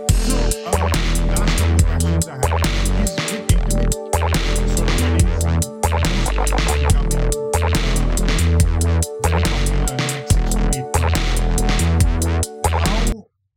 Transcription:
0.00 13.12 A4 medium
0.00 13.12 D5 loud
0.09 0.50 E1 loud
0.09 kick loud
0.09 closed hi-hat medium
0.09 crash medium
0.19 6.90 G5 medium
0.30 closed hi-hat medium
0.51 closed hi-hat medium
0.73 0.92 E2 loud
0.73 open hi-hat medium
0.94 1.35 E1 medium
0.94 snare loud
0.94 closed hi-hat medium
1.15 closed hi-hat medium
1.36 1.56 E1 loud
1.36 closed hi-hat medium
1.48 snare soft
1.58 2.20 E2 loud
1.58 open hi-hat loud
1.79 kick loud
1.79 closed hi-hat medium
2.00 closed hi-hat medium
2.22 closed hi-hat medium
2.43 2.63 E2 loud
2.43 open hi-hat medium
2.64 3.05 F#1 loud
2.64 snare loud
2.64 closed hi-hat medium
2.86 closed hi-hat medium
3.07 closed hi-hat medium
3.18 snare soft
3.28 open hi-hat medium
3.49 3.90 E1 loud
3.49 kick loud
3.49 closed hi-hat medium
3.71 closed hi-hat medium
3.92 closed hi-hat medium
4.13 4.33 E2 medium
4.13 open hi-hat medium
4.34 4.75 E1 loud
4.34 snare loud
4.34 closed hi-hat medium
4.56 closed hi-hat medium
4.77 4.97 E1 loud
4.77 closed hi-hat medium
4.88 snare soft
4.98 5.60 E2 loud
4.98 open hi-hat medium
5.20 kick loud
5.20 closed hi-hat medium
5.41 closed hi-hat medium
5.62 closed hi-hat medium
5.83 6.03 E2 loud
5.83 open hi-hat medium
6.05 6.24 E1 loud
6.05 snare loud
6.05 closed hi-hat medium
6.26 6.67 G1 loud
6.26 closed hi-hat medium
6.47 closed hi-hat medium
6.58 snare soft
6.68 6.88 D2 loud
6.68 open hi-hat medium
6.90 7.31 E1 loud
6.90 kick loud
6.90 closed hi-hat medium
7.11 closed hi-hat medium
7.32 closed hi-hat medium
7.47 13.12 F#5 medium
7.54 7.73 E2 medium
7.54 open hi-hat medium
7.75 8.16 E1 loud
7.75 snare loud
7.75 closed hi-hat medium
7.96 closed hi-hat soft
8.17 8.37 E1 loud
8.17 closed hi-hat medium
8.28 snare soft
8.39 9.01 E2 loud
8.39 open hi-hat medium
8.60 kick loud
8.60 closed hi-hat medium
8.81 closed hi-hat medium
9.03 closed hi-hat medium
9.24 9.43 E2 loud
9.24 open hi-hat medium
9.45 9.86 F#1 loud
9.45 snare loud
9.45 closed hi-hat medium
9.66 closed hi-hat medium
9.88 closed hi-hat medium
9.99 snare soft
10.09 open hi-hat medium
10.30 10.71 E1 loud
10.30 kick loud
10.30 closed hi-hat medium
10.51 closed hi-hat medium
10.73 closed hi-hat medium
10.94 11.14 E2 loud
10.94 open hi-hat medium
11.15 11.56 E1 loud
11.15 snare loud
11.15 closed hi-hat medium
11.37 closed hi-hat medium
11.58 11.78 E1 loud
11.58 closed hi-hat medium
11.69 snare soft
11.79 12.41 E2 medium
11.79 open hi-hat medium
12.00 kick loud
12.00 closed hi-hat medium
12.22 closed hi-hat medium
12.43 closed hi-hat medium
12.64 12.84 E2 loud
12.64 open hi-hat medium
12.86 13.12 E1 loud
12.86 snare loud
12.86 closed hi-hat medium
13.07 closed hi-hat medium

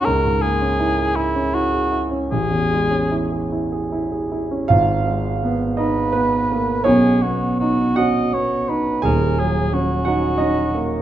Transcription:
0.05 2.28 C#2 medium
0.05 0.43 A#4 loud
0.25 0.54 G#2 soft
0.42 0.73 A#3 medium
0.42 1.17 G#4 medium
0.61 0.91 C#4 soft
0.80 1.09 E4 medium
0.98 1.28 G#4 medium
1.16 1.56 E4 medium
1.16 1.47 E4 medium
1.35 1.66 C#4 medium
1.54 1.85 E4 soft
1.54 2.04 F#4 medium
1.74 2.04 G#4 soft
1.92 2.24 E4 medium
2.11 2.31 C#4 medium
2.31 4.66 A1 medium
2.31 3.48 G#4 medium
2.51 2.83 E2 soft
2.72 3.04 G#3 soft
2.91 3.23 C#4 medium
3.11 3.44 E4 medium
3.32 3.64 G#4 soft
3.52 3.84 E4 medium
3.72 4.04 G#4 medium
3.92 4.24 E4 soft
4.12 4.44 G#4 soft
4.32 4.62 E4 medium
4.51 4.70 C#4 soft
4.68 6.81 G#1 medium
4.68 6.82 G#2 medium
4.68 5.75 F4 medium
4.68 5.78 F5 loud
5.07 5.65 G#3 medium
5.43 6.01 B3 medium
5.77 6.12 D#4 medium
5.77 6.86 B4 medium
5.77 6.14 D#5 medium
6.12 6.81 B3 medium
6.12 6.84 B4 medium
6.52 6.86 A#3 medium
6.84 9.00 B1 medium
6.84 9.00 B2 medium
6.84 7.93 C#4 medium
6.84 7.23 G#4 medium
6.84 7.96 C#5 medium
7.22 7.83 B3 medium
7.22 7.59 F#4 medium
7.60 8.19 D#4 medium
7.60 7.98 F#4 medium
7.96 8.55 C#4 medium
7.96 9.00 F#4 medium
7.96 8.35 D#5 medium
7.96 9.03 F#5 medium
8.33 8.90 B3 soft
8.33 8.71 C#5 medium
8.69 9.04 D#4 medium
8.69 9.04 B4 medium
9.02 11.02 D#1 medium
9.02 11.02 D#2 medium
9.02 10.02 G#4 medium
9.02 9.41 A#4 medium
9.02 10.06 G#5 medium
9.39 9.93 F#3 medium
9.39 9.75 G#4 medium
9.73 10.27 C#4 medium
9.73 11.02 F#4 medium
10.05 10.38 D#4 medium
10.05 10.37 F#4 medium
10.05 10.39 F#5 medium
10.38 10.94 C#4 soft
10.38 11.02 D#4 medium
10.38 11.02 D#5 medium
10.74 11.02 A#3 medium

